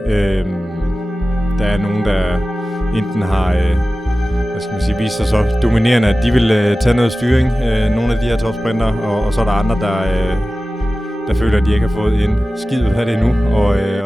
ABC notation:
X:1
M:4/4
L:1/16
Q:"Swing 16ths" 1/4=120
K:Fdor
V:1 name="Synth texture"
g16- | g16- | g16- | g16- |
g16- | g16- | g16 |]
V:2 name="Ambient pad"
[F,EGA]16- | [F,EGA]16 | [B,cd]16- | [B,cd]16 |
[F,EGA]16- | [F,EGA]16 | [B,cd]16 |]
V:3 name="Sub bass" clef=bass
F,,, z F,,, z3 F,,, z2 F,,,4- F,,, z2 | F,,, z F,,, z3 F,,, z3 B,,, C,,3 F,,, z | B,,, z B,,, z3 B,,, z2 B,,,4- B,,, z2 | B,,, z B,,, z3 B,,, z3 D,, F,,,3 B,,, z |
F,,, z F,,, z3 F,,, z2 F,,,4- F,,, z2 | F,,, z F,,, z3 F,,, z3 B,,, C,,3 F,,, z | B,,, z B,,, z3 B,,, z2 B,,,4- B,,, z2 |]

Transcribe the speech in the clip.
Øh, der er nogen, der enten har... Øh, hvad skal man sige, viser sig så dominerende, at de vil øh, tage noget styring, øh, nogle af de her topsprinter, og, og så er der andre, der, øh, der føler, at de ikke har fået en skid ud af det endnu, og, øh,